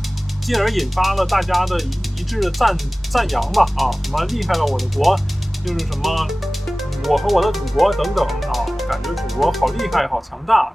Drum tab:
HH |xxxxxxxxxxxxxxxx|xxxxxxxxxxxxxxxx|xxxxxxxxxxxxxxxx|xxxxxxxxxxxxxxxx|

HH |xxxxxxxxxxxxxxxx|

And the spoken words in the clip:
进而引发了大家的一一致的赞赞扬吧，啊，什么厉害了我的国，又是什么？嗯我和我的祖国等等啊，感觉祖国好厉害，好强大。